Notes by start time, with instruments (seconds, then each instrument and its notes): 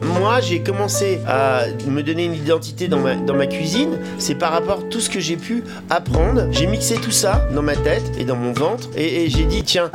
Already playing: tine electric piano A2 A3 C4 G4 C5, felt piano A4
0.15 felt piano C5
0.94 felt piano D5
1.34 felt piano A4
2.87 tine electric piano F#3 C#4
2.94 tine electric piano E4, felt piano A4
2.98 tine electric piano A4 G#5
3.33 felt piano C#5
3.74 felt piano B4
4.54 felt piano A4
6.07 tine electric piano B2 B3
6.14 upright bass B1, tine electric piano D4, felt piano A4, kick, closed hi-hat, shaker
6.18 tine electric piano A4 B4
6.38 shaker
6.54 felt piano C#5, shaker
6.95 cross-stick, closed hi-hat, shaker
7.19 shaker
7.34 upright bass A1, felt piano D5, kick, shaker
7.74 upright bass B1, felt piano A4, closed hi-hat, shaker
7.98 shaker
8.13 shaker
8.56 cross-stick, closed hi-hat, shaker
8.77 shaker
8.92 shaker
9.18 shaker
9.27 tine electric piano B2 B3
9.34 upright bass B1, tine electric piano D4, felt piano A4, kick, closed hi-hat, shaker
9.38 tine electric piano A4 B4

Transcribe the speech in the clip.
Moi, j'ai commencé à me donner une identité dans ma, cuisine, c'est par rapport à tout ce que j'ai pu apprendre. J'ai mixé tout ça dans ma tête et dans mon ventre et, j'ai dit tiens,